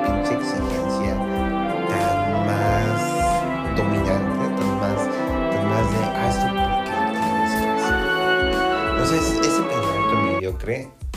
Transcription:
Already playing: double bass section C2, viola section C3 C4, harp C3 C5, french horn section D3, cello section D3, violin section D4 D5
0.13 viola section E3
0.22 harp C4
0.36 viola section C3
0.51 harp G3
0.57 cello section C3, french horn section C3, viola section E3, violin section C4 C5
0.80 viola section C3, harp E4
1.03 viola section E3
1.11 harp C5
1.22 viola section C3, cello section G3, french horn section G3, violin section G4 G5
1.40 harp E4
1.47 viola section E3
1.66 double bass section D2, viola section D3, harp D3, cello section F3, french horn section F3, violin section F4 F5
1.91 viola section F3
1.99 harp D4
2.13 viola section D3
2.27 harp F3
2.33 cello section E3, french horn section E3, viola section F3, violin section E4 E5
2.54 viola section D3 B3, french horn section F3, cello section F3, violin section F4 F5, harp F4
2.78 viola section F3
2.85 harp B4
3.00 viola section D3
3.14 harp F4
3.21 viola section F3
3.41 double bass section C2, viola section C3 C4, harp C3, french horn section E3, cello section E3, violin section E4 E5
3.65 viola section E3
3.73 harp G3
3.87 viola section G3
4.02 harp C4
4.07 french horn section D3, cello section D3, viola section E3, violin section D4 D5
4.29 french horn section C3, viola section C3, cello section C3, violin section C4 C5, harp C5
4.53 viola section E3
4.60 harp G4
4.75 viola section G3
4.89 harp C5
4.94 french horn section D3, cello section D3, viola section E3, violin section D4 D5
5.16 double bass section G1, viola section C3, harp C3, french horn section E3, cello section E3, violin section E4 E5
5.41 viola section E3
5.49 harp G3
5.63 viola section G3
5.78 harp C4
5.84 viola section E3
6.04 viola section C3, french horn section G3, cello section G3, violin section G4 G5, harp C5
6.26 viola section E3
6.34 harp G4
6.48 viola section G3
6.62 harp C5
6.69 viola section E3
6.90 double bass section A1, harp A2, viola section C#3 C#4, cello section A3, french horn section A3, violin section A4 A5
7.13 viola section E3
7.22 harp E3
7.37 viola section A3
7.56 harp A3
7.62 viola section E3
7.85 viola section C#3, harp E4, french horn section F#4, cello section F#4, violin section F#5 F#6
8.08 viola section E3
8.17 harp C#5
8.32 viola section A3
8.46 harp E4
8.53 viola section E3
8.74 double bass section E1, harp A2, viola section C#3, cello section E4, french horn section E4, violin section E5 E6
8.96 viola section E3
9.05 harp E3
9.18 viola section A3
9.34 harp A3
9.40 viola section E3
9.62 viola section C#3, french horn section C#4, cello section C#4, harp E4, violin section C#5 C#6
9.84 viola section E3
9.92 harp C#5
10.05 viola section A3
10.21 harp E4
10.27 viola section E3

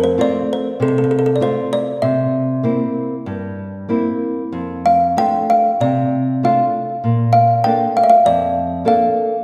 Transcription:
Already playing: nylon-string guitar F2
0.04 kalimba C5
0.18 nylon-string guitar A3 C4 F4, kalimba D5
0.53 kalimba C5
0.80 nylon-string guitar C3, kalimba A4
0.88 kalimba A4
0.98 kalimba A4
1.04 kalimba A4
1.11 kalimba A4
1.19 kalimba A4
1.26 kalimba A4
1.36 kalimba D5
1.40 nylon-string guitar A3 C4 F4, kalimba C5
1.73 kalimba D5
2.02 nylon-string guitar C3, kalimba E5
2.63 nylon-string guitar A#3 C4 E4
3.26 nylon-string guitar G2
3.89 nylon-string guitar A#3 C4 E4
4.52 nylon-string guitar F2
4.86 kalimba F5
5.17 nylon-string guitar A3 D4 F4, kalimba G5
5.50 kalimba F5
5.80 nylon-string guitar C3, kalimba D5
6.43 nylon-string guitar A3 D4 F4, kalimba F5
7.04 nylon-string guitar A#2
7.33 kalimba F5
7.64 nylon-string guitar A#3 D4 A4, kalimba G5
7.97 kalimba F5
8.04 kalimba E5
8.10 kalimba F5
8.25 nylon-string guitar F2, kalimba D5
8.85 nylon-string guitar A#3 D4 A4, kalimba F5

